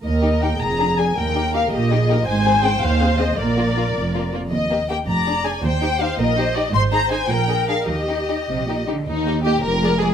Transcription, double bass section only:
X:1
M:6/8
L:1/8
Q:3/8=107
K:Eb
V:1 name="Double bass section" clef=bass
E,,3 F,,,3 | E,,3 B,,,3 | A,,,3 E,,3 | B,,,3 F,,,3 |
E,,3 F,,,3 | E,,3 B,,,3 | A,,,3 B,,,3 | E,,3 B,,,3 |
E,,3 F,,,3 |]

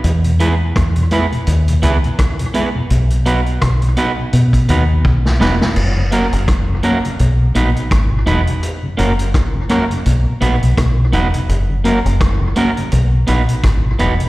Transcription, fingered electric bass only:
X:1
M:4/4
L:1/16
Q:"Swing 16ths" 1/4=84
K:B
V:1 name="Fingered electric bass" clef=bass
E,,4 E,,2 z2 D,,2 C,, z4 z | B,,,4 B,,,2 z2 B,,2 D,,2 B,,,2 E,,, z | F,,,3 F,,,3 z2 B,,,2 A,,, z G,,,2 E,,, z | z2 F,,,4 z2 B,,, z A,,, B,,, B,,,2 E,,, z |
F,,,3 F,,,3 z2 B,,,2 A,,, z G,,,2 E,,, z |]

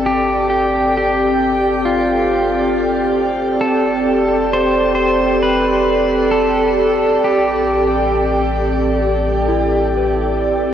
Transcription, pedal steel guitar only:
X:1
M:4/4
L:1/8
Q:1/4=67
K:Gmix
V:1 name="Pedal steel guitar"
G G G2 F3 z | A2 c c B2 A2 | G6 z2 |]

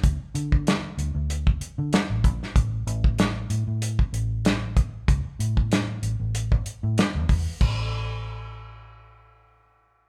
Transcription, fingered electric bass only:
X:1
M:4/4
L:1/16
Q:"Swing 16ths" 1/4=95
K:D
V:1 name="Fingered electric bass" clef=bass
D,, z D,4 D,, D,,3 z D, z A,,, _B,,, z | A,,,2 A,,,4 A,, A,,2 z A,,,6 | C,, z A,,4 A,,, A,,,3 z A,, z E,, E,, z | A,,,16 |]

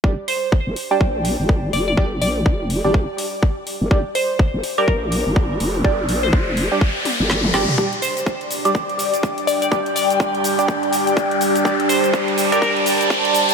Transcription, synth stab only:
X:1
M:4/4
L:1/16
Q:"Swing 16ths" 1/4=124
K:Gm
V:1 name="Synth stab"
[G,DGd] z6 [G,DGd] z8 | [G,DGd] z6 [G,DGd] z8 | [G,DGd] z6 [G,DGd] z8 | [G,DGd] z6 [G,DGd] z6 [G,DGd] z |
[G,DGd] z6 [G,DGd] z8 | [G,DGd] z6 [G,DGd] z8 | [G,DGd] z6 [G,DGd] z8 |]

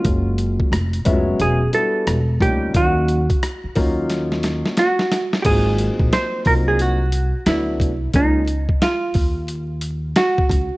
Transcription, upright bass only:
X:1
M:4/4
L:1/16
Q:"Swing 16ths" 1/4=89
K:Abmix
V:1 name="Upright bass" clef=bass
G,,,4 F,,,2 F,,,2 =E,,,2 z2 E,,,2 =D,,2 | E,,4 z2 E,,4- E,, z4 z | A,,,3 B,,, z2 C,,4- C,, z =D,,2 C,,2 | D,,4 z2 E,,6 z2 D,, z |]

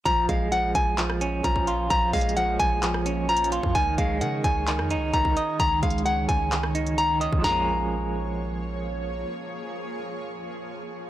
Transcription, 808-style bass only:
X:1
M:4/4
L:1/16
Q:1/4=130
K:Bbm
V:1 name="808-style bass" clef=bass
B,,,2 B,,,4 B,,,6 B,,,4 | B,,,2 B,,,4 B,,,8- B,,, F,, | D,,2 D,,2 D,2 D,,3 F,,3/2 D,,3/2 D,,2 z2 | D,,2 D,,4 D,,8- D,, D,, |
B,,,16 | z16 |]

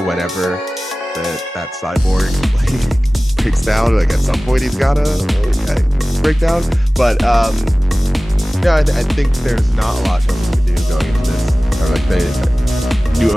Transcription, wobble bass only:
X:1
M:4/4
L:1/16
Q:"Swing 16ths" 1/4=126
K:Bmix
V:1 name="Wobble bass" clef=bass
z16 | F,,,4 z2 E,,,2 z4 E,,,4 | F,,,4 G,,,3 F,, F,,,3 F,,2 A,,,2 F,,, | F,,,4 z2 E,,,2 z4 E,,,4 |
F,,,4 G,,,3 F,, F,,, F,,,4 E,,,3 | B,,,4 z2 A,,,2 z4 A,,,4 | B,,,4 C,,3 B,,, B,,,3 B,,,2 D,,2 B,,, |]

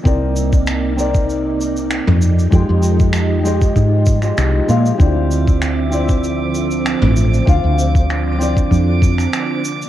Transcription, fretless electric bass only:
X:1
M:4/4
L:1/16
Q:"Swing 16ths" 1/4=97
K:Dphr
V:1 name="Fretless electric bass" clef=bass
C,,12 z F,,2 z | F,, F,,6 z _A,,3 z C,, z B,, z | D,,12 z A,,,2 z | D,, D,,6 z F,,3 z4 z |]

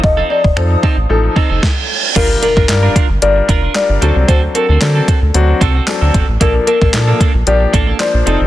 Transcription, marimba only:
X:1
M:4/4
L:1/8
Q:1/4=113
K:Gm
V:1 name="Marimba"
e d c2 A3 z | B B2 z d2 d2 | c B A3 z3 | B B2 z d2 d2 |]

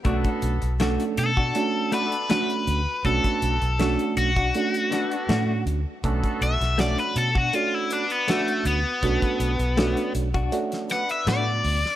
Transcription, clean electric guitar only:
X:1
M:4/4
L:1/16
Q:1/4=80
K:Bm
V:1 name="Clean electric guitar"
[A,DF] z3 [A,DF] z2 [DF] z2 [A,DF] z [A,DF] z3 | z4 [A,DF] z2 [DF] z2 [A,DF] z [A,DF] z3 | z4 [A,DF] z2 [DF] z4 [A,DF] z3 | z4 [A,DF] z2 [DF] z4 [A,DF] z3 |]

